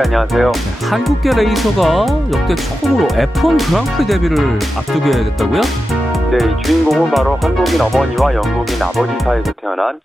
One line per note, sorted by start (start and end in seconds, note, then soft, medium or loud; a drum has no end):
0.04 0.22 A#1 loud
0.04 kick loud
0.04 closed hi-hat medium
0.30 0.48 A#1 loud
0.30 0.43 A#3 medium
0.30 0.43 C#4 medium
0.30 0.43 F4 medium
0.30 0.43 A#4 medium
0.30 closed hi-hat medium
0.30 mid tom medium
0.55 0.73 A#1 loud
0.55 snare loud
0.55 closed hi-hat medium
0.81 0.99 A#2 loud
0.81 0.88 A#3 medium
0.81 0.88 C#4 medium
0.81 0.88 F4 medium
0.81 0.88 G#4 medium
0.81 closed hi-hat medium
0.93 1.07 A#3 medium
0.93 1.07 C#4 medium
0.93 1.07 F4 medium
0.93 1.07 A#4 medium
1.06 1.24 A#1 loud
1.06 kick medium
1.06 closed hi-hat medium
1.31 1.49 B1 loud
1.31 1.38 A#3 medium
1.31 1.38 C#4 medium
1.31 1.38 F4 medium
1.31 1.38 A#4 medium
1.31 kick medium
1.31 closed hi-hat medium
1.44 1.58 A#3 medium
1.44 1.58 C#4 medium
1.44 1.58 F4 medium
1.44 1.58 A#4 medium
1.57 1.75 A#1 medium
1.57 snare loud
1.57 closed hi-hat medium
1.70 mid tom loud
1.70 mid tom medium
1.82 2.00 A#1 loud
1.82 1.96 A#3 medium
1.82 1.96 C#4 medium
1.82 1.96 F4 medium
1.82 1.96 A#4 loud
1.82 closed hi-hat medium
1.82 mid tom medium
2.08 2.26 F#1 loud
2.08 kick loud
2.08 closed hi-hat medium
2.33 2.51 F#1 loud
2.33 2.47 A#3 medium
2.33 2.47 C#4 medium
2.33 2.47 F#4 medium
2.33 2.47 A#4 medium
2.33 kick loud
2.33 closed hi-hat medium
2.33 mid tom medium
2.58 2.76 F#1 loud
2.58 snare loud
2.58 closed hi-hat medium
2.84 3.02 F#2 medium
2.84 2.91 A#3 medium
2.84 2.91 C#4 medium
2.84 2.91 F#4 medium
2.84 2.91 A#4 medium
2.84 closed hi-hat medium
2.97 3.10 A#3 medium
2.97 3.10 C#4 medium
2.97 3.10 F#4 medium
2.97 3.10 A#4 medium
3.10 3.28 F#1 loud
3.10 kick medium
3.10 closed hi-hat medium
3.35 3.53 G#1 medium
3.35 3.42 A#3 medium
3.35 3.42 C#4 medium
3.35 3.42 F#4 medium
3.35 3.42 A#4 loud
3.35 kick medium
3.35 closed hi-hat medium
3.48 3.61 A#3 medium
3.48 3.61 C#4 medium
3.48 3.61 F#4 medium
3.48 3.61 A#4 medium
3.60 3.78 F#1 loud
3.60 snare loud
3.60 closed hi-hat medium
3.73 mid tom loud
3.86 4.04 F#1 loud
3.86 3.99 A#3 medium
3.86 3.99 C#4 medium
3.86 3.99 F#4 medium
3.86 3.99 A#4 loud
3.86 closed hi-hat medium
3.86 mid tom medium
4.11 4.29 C#2 loud
4.11 kick loud
4.11 closed hi-hat medium
4.36 4.54 C#2 loud
4.36 4.50 C#4 medium
4.36 4.50 D#4 medium
4.36 4.50 F4 medium
4.36 4.50 G#4 medium
4.36 closed hi-hat medium
4.36 mid tom medium
4.62 4.80 C#2 loud
4.62 snare loud
4.62 closed hi-hat medium
4.88 5.05 C#3 loud
4.88 4.94 C#4 medium
4.88 4.94 D#4 medium
4.88 4.94 F4 medium
4.88 4.94 G#4 loud
4.88 closed hi-hat medium
5.00 5.14 C#4 medium
5.00 5.14 D#4 medium
5.00 5.14 F4 medium
5.00 5.14 G#4 medium
5.13 5.40 C#2 loud
5.13 kick medium
5.13 closed hi-hat medium
5.38 5.56 D#2 medium
5.38 5.45 C#4 medium
5.38 5.45 D#4 medium
5.38 5.45 F4 medium
5.38 5.45 G#4 loud
5.38 closed hi-hat medium
5.51 5.65 C#4 medium
5.51 5.65 D#4 medium
5.51 5.65 F4 medium
5.51 5.65 G#4 medium
5.64 5.82 C#2 loud
5.64 snare loud
5.64 closed hi-hat medium
5.77 mid tom medium
5.89 6.25 D#2 loud
5.89 6.30 A#3 medium
5.89 6.30 D#4 medium
5.89 6.30 F#4 medium
5.89 6.30 A#4 loud
5.89 closed hi-hat medium
5.89 mid tom medium
6.15 kick loud
6.15 closed hi-hat medium
6.40 6.58 D#2 loud
6.40 6.54 A#3 medium
6.40 6.54 D#4 medium
6.40 6.54 F#4 medium
6.40 6.54 A#4 medium
6.40 kick medium
6.40 closed hi-hat medium
6.40 mid tom medium
6.65 6.83 D#2 loud
6.65 snare loud
6.65 closed hi-hat medium
6.91 7.09 D#3 medium
6.91 6.98 A#3 medium
6.91 6.98 D#4 medium
6.91 6.98 F#4 medium
6.91 6.98 A#4 medium
6.91 closed hi-hat medium
7.04 7.17 A#3 medium
7.04 7.17 D#4 medium
7.04 7.17 F#4 medium
7.04 7.17 A#4 medium
7.16 7.34 D#2 loud
7.16 kick medium
7.16 closed hi-hat medium
7.42 7.60 F2 medium
7.42 7.49 A#3 medium
7.42 7.49 D#4 medium
7.42 7.49 F#4 medium
7.42 7.48 A#4 medium
7.42 kick medium
7.42 closed hi-hat medium
7.55 7.68 A#3 medium
7.55 7.68 D#4 medium
7.55 7.68 F#4 medium
7.55 7.68 C#5 medium
7.67 7.85 D#2 loud
7.67 snare loud
7.67 closed hi-hat medium
7.80 mid tom loud
7.93 8.10 D#2 loud
7.93 8.06 A#3 medium
7.93 8.06 D#4 medium
7.93 8.06 F#4 medium
7.93 8.06 A#4 loud
7.93 closed hi-hat medium
7.93 mid tom medium
8.18 8.36 A#1 loud
8.18 kick loud
8.18 closed hi-hat medium
8.43 8.61 A#1 loud
8.43 8.57 A#3 medium
8.43 8.57 C#4 medium
8.43 8.57 F4 medium
8.43 8.57 A#4 medium
8.43 closed hi-hat medium
8.43 mid tom medium
8.69 8.87 A#1 loud
8.69 snare loud
8.69 closed hi-hat medium
8.94 9.12 A#2 medium
8.94 9.01 A#3 medium
8.94 9.01 C#4 medium
8.94 9.01 F4 medium
8.94 9.01 A#4 medium
8.94 closed hi-hat medium
9.07 9.21 A#3 medium
9.07 9.21 C#4 medium
9.07 9.21 F4 medium
9.07 9.21 A#4 medium
9.20 9.38 A#1 loud
9.20 kick medium
9.20 closed hi-hat medium
9.45 9.53 B1 loud
9.45 9.52 A#3 medium
9.45 9.52 C#4 medium
9.45 9.52 F4 medium
9.45 9.52 A#4 loud
9.45 kick medium
9.45 closed hi-hat medium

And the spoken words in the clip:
안녕하세요. 네, 한국계 레이서가 역대 처음으로 F1 그랑프리 데뷔를 앞두게 됐다고요? 네, 이 주인공은 바로 한국인 어머니와 영국인 아버지 사이에서 태어난